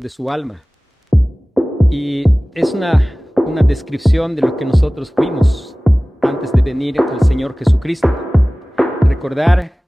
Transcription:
1.13 kick loud
1.57 snare medium
1.80 kick loud
2.25 kick medium
2.63 snare medium
2.93 kick loud
3.37 snare medium
3.60 kick loud
4.06 kick medium
4.43 snare loud
4.73 kick loud
5.18 snare loud
5.41 kick loud
5.86 kick medium
6.23 snare loud
6.54 kick loud
6.99 snare medium
7.22 kick loud
7.67 kick loud
8.04 kick medium
8.04 snare loud
8.34 kick loud
8.79 snare medium
9.02 kick medium
9.47 kick medium

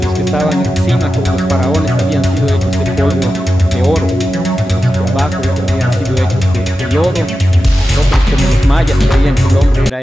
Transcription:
0.00 0.17 F#2 loud
0.00 7.61 F#3 medium
0.00 7.61 C#4 medium
0.00 7.65 F#4 medium
0.00 7.61 C#5 medium
0.00 7.65 C#5 medium
0.00 7.63 E5 medium
0.00 7.65 F#5 medium
0.00 closed hi-hat medium
0.15 0.28 B2 medium
0.15 closed hi-hat soft
0.27 0.34 F#2 loud
0.27 closed hi-hat medium
0.40 0.49 E3 medium
0.40 closed hi-hat soft
0.52 0.62 F#3 medium
0.52 closed hi-hat medium
0.65 0.68 A2 medium
0.65 closed hi-hat soft
0.76 0.83 F#2 medium
0.76 closed hi-hat medium
0.89 0.95 B2 loud
0.89 closed hi-hat soft
1.01 1.15 F#2 medium
1.01 closed hi-hat soft
1.14 1.23 C#3 loud
1.14 closed hi-hat soft
1.25 1.32 F#2 medium
1.25 closed hi-hat medium
1.38 1.45 F#3 medium
1.38 closed hi-hat soft
1.50 1.64 F#2 medium
1.50 closed hi-hat medium
1.63 1.69 A3 medium
1.63 closed hi-hat soft
1.74 1.82 F#2 medium
1.74 closed hi-hat medium
1.87 2.00 B2 loud
1.87 closed hi-hat soft
1.99 2.14 F#2 medium
1.99 closed hi-hat medium
2.12 2.22 C#3 loud
2.12 closed hi-hat soft
2.24 2.38 F#2 loud
2.24 closed hi-hat medium
2.37 2.46 C#3 loud
2.37 closed hi-hat soft
2.48 2.59 F#2 medium
2.48 closed hi-hat medium
2.61 2.65 G2 medium
2.61 closed hi-hat soft
2.73 2.80 F#2 medium
2.73 closed hi-hat medium
2.86 2.92 B2 loud
2.86 closed hi-hat soft
2.97 3.12 F#2 loud
2.97 closed hi-hat soft
3.10 3.20 C#3 loud
3.10 closed hi-hat soft
3.22 3.29 A2 medium
3.22 closed hi-hat medium
3.35 3.41 A3 medium
3.35 closed hi-hat soft
3.46 3.57 F#2 medium
3.46 closed hi-hat medium
3.60 3.66 E2 medium
3.60 closed hi-hat soft
3.71 3.86 F#2 medium
3.71 closed hi-hat medium
3.84 3.91 E2 medium
3.84 closed hi-hat soft
3.96 4.10 F#2 loud
3.96 closed hi-hat medium
4.09 4.22 B2 medium
4.09 closed hi-hat soft
4.20 4.28 F#2 loud
4.20 closed hi-hat medium
4.33 4.43 E3 medium
4.33 closed hi-hat soft
4.45 4.56 F#3 medium
4.45 closed hi-hat medium
4.58 4.62 A2 medium
4.58 closed hi-hat soft
4.69 4.77 F#2 medium
4.69 closed hi-hat medium
4.82 4.89 B2 medium
4.82 closed hi-hat soft
4.94 5.09 F#2 medium
4.94 closed hi-hat soft
5.07 5.17 C#3 loud
5.07 closed hi-hat soft
5.19 5.26 F#2 medium
5.19 closed hi-hat medium
5.32 5.38 F#3 medium
5.32 closed hi-hat soft
5.43 5.58 F#2 medium
5.43 closed hi-hat medium
5.56 5.63 A3 medium
5.56 closed hi-hat soft
5.68 5.75 F#2 medium
5.68 closed hi-hat medium
5.81 5.94 B2 loud
5.81 closed hi-hat soft
5.92 6.07 F#2 medium
5.92 closed hi-hat medium
6.05 6.15 C#3 loud
6.05 closed hi-hat soft
6.17 6.32 F#2 loud
6.17 closed hi-hat medium
6.30 6.40 C#3 medium
6.30 closed hi-hat soft
6.42 6.52 F#2 medium
6.42 closed hi-hat medium
6.55 6.59 G2 medium
6.55 closed hi-hat soft
6.66 6.73 F#2 medium
6.66 closed hi-hat medium
6.79 6.86 B2 loud
6.79 closed hi-hat soft
6.91 7.05 F#2 loud
6.91 closed hi-hat soft
7.04 7.13 C#3 loud
7.04 closed hi-hat soft
7.15 7.23 A2 medium
7.15 closed hi-hat medium
7.28 7.35 A3 medium
7.28 closed hi-hat soft
7.40 7.51 F#2 medium
7.40 closed hi-hat medium
7.53 7.59 E2 medium
7.53 closed hi-hat soft
7.64 7.79 F#2 medium
7.64 9.90 C#4 medium
7.64 9.90 F#4 medium
7.64 9.90 C#5 medium
7.64 kick loud
7.64 closed hi-hat medium
7.64 crash loud
7.64 downlifter medium
7.64 shaker medium
7.78 7.84 E2 medium
7.78 closed hi-hat soft
7.78 shaker soft
7.89 8.10 F#1 loud
7.89 8.04 F#2 loud
7.89 open hi-hat loud
8.02 8.15 B2 medium
8.02 closed hi-hat medium
8.02 shaker medium
8.14 8.21 F#2 loud
8.14 kick loud
8.14 clap loud
8.14 closed hi-hat medium
8.14 shaker medium
8.26 8.36 F#1 medium
8.26 8.36 E3 medium
8.26 snare medium
8.26 shaker soft
8.38 8.59 F#1 loud
8.38 8.49 F#3 medium
8.38 open hi-hat loud
8.38 mid tom medium
8.51 8.55 A2 medium
8.51 closed hi-hat medium
8.51 shaker medium
8.63 8.70 F#2 medium
8.63 kick loud
8.63 closed hi-hat medium
8.63 shaker medium
8.76 8.82 B2 loud
8.76 shaker soft
8.87 9.08 F#1 medium
8.87 9.02 F#2 medium
8.87 open hi-hat loud
9.00 9.10 C#3 loud
9.00 snare medium
9.00 closed hi-hat medium
9.00 shaker medium
9.11 9.19 F#2 medium
9.11 kick loud
9.11 clap loud
9.11 closed hi-hat medium
9.11 shaker medium
9.25 9.32 F#3 medium
9.25 mid tom medium
9.25 shaker soft
9.37 9.51 F#2 medium
9.37 9.57 F#2 medium
9.37 open hi-hat loud
9.37 mid tom medium
9.50 9.56 A3 medium
9.50 closed hi-hat medium
9.50 shaker medium
9.61 9.69 F#2 medium
9.61 kick loud
9.61 closed hi-hat medium
9.61 shaker medium
9.74 9.87 B2 loud
9.74 closed hi-hat soft
9.74 shaker soft
9.86 9.90 F#1 loud
9.86 9.90 F#2 medium
9.86 snare medium
9.86 open hi-hat loud

